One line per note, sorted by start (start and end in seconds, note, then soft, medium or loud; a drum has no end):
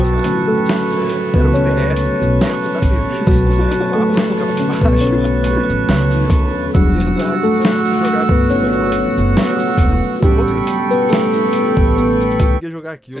0.00 0.16 B1 medium
0.00 0.44 F#3 medium
0.00 0.49 F#4 medium
0.00 6.71 B4 medium
0.00 6.71 A5 medium
0.00 6.71 C#6 medium
0.04 shaker soft
0.24 1.50 D3 medium
0.24 0.48 A3 soft
0.24 1.50 C#4 medium
0.24 closed hi-hat medium
0.24 shaker soft
0.47 1.31 A3 medium
0.47 1.37 A4 medium
0.66 snare loud
0.66 shaker medium
0.90 shaker medium
1.09 closed hi-hat medium
1.09 shaker soft
1.34 2.07 C#2 medium
1.34 1.53 B3 medium
1.34 1.54 B4 medium
1.34 kick medium
1.53 2.81 C#4 medium
1.53 2.80 C#5 loud
1.53 shaker medium
1.77 shaker soft
1.96 closed hi-hat medium
1.96 shaker soft
2.22 2.37 B1 medium
2.22 shaker soft
2.41 snare loud
2.41 shaker medium
2.63 shaker soft
2.82 3.03 A1 medium
2.82 kick medium
2.82 closed hi-hat medium
2.82 shaker soft
3.27 3.64 B1 medium
3.27 3.92 F#3 medium
3.27 3.91 F#4 medium
3.27 kick loud
3.27 shaker medium
3.52 shaker soft
3.72 closed hi-hat medium
3.72 shaker soft
3.95 4.58 A3 medium
3.95 4.84 A4 medium
4.14 snare loud
4.14 shaker medium
4.37 shaker medium
4.57 5.84 D3 soft
4.57 5.85 A3 soft
4.57 5.01 C#4 medium
4.57 closed hi-hat medium
4.57 shaker medium
4.81 5.54 B1 medium
4.81 5.01 B3 medium
4.81 5.00 B4 loud
4.81 kick medium
5.01 6.28 C#4 medium
5.01 6.27 C#5 medium
5.01 shaker medium
5.25 shaker soft
5.44 closed hi-hat medium
5.44 shaker soft
5.69 5.85 A1 medium
5.69 shaker soft
5.89 6.25 C#2 loud
5.89 snare loud
5.89 shaker medium
6.11 shaker soft
6.30 6.67 D#2 medium
6.30 kick medium
6.30 closed hi-hat medium
6.30 shaker soft
6.74 7.11 E1 medium
6.74 7.40 F#3 medium
6.74 8.02 G3 medium
6.74 8.02 D4 medium
6.74 10.19 F#4 medium
6.74 7.45 F#4 medium
6.74 10.19 F#5 medium
6.74 10.19 E6 medium
6.74 kick loud
6.74 shaker medium
7.00 shaker soft
7.19 closed hi-hat medium
7.19 shaker soft
7.43 8.26 A3 medium
7.43 8.32 A4 medium
7.61 snare loud
7.61 shaker medium
7.85 shaker medium
8.05 closed hi-hat medium
8.05 shaker medium
8.29 9.02 G1 medium
8.29 8.49 B3 medium
8.29 8.50 B4 medium
8.29 kick medium
8.50 9.76 C#4 medium
8.50 9.76 C#5 medium
8.50 shaker medium
8.72 shaker soft
8.92 closed hi-hat medium
8.92 shaker soft
9.17 9.33 F#1 medium
9.17 shaker soft
9.37 snare loud
9.37 shaker medium
9.59 shaker soft
9.78 9.99 E1 medium
9.78 kick medium
9.78 closed hi-hat medium
9.78 shaker soft
10.23 10.59 A1 medium
10.23 10.87 G3 medium
10.23 10.91 B3 medium
10.23 12.62 C#4 medium
10.23 10.93 G4 medium
10.23 12.62 A4 medium
10.23 12.62 G5 medium
10.23 12.62 B5 medium
10.23 12.62 C#6 medium
10.23 kick loud
10.23 shaker medium
10.47 shaker soft
10.67 closed hi-hat medium
10.67 shaker soft
10.90 11.09 B3 medium
10.90 11.10 B4 loud
10.90 shaker medium
11.09 11.93 A3 medium
11.09 11.99 A4 loud
11.09 snare medium
11.09 shaker medium
11.33 shaker medium
11.53 closed hi-hat medium
11.53 shaker soft
11.77 12.50 A1 medium
11.77 kick medium
11.96 12.62 B3 medium
11.96 12.62 B4 medium
11.96 shaker medium
12.21 shaker soft
12.40 kick medium
12.40 closed hi-hat medium
12.40 shaker soft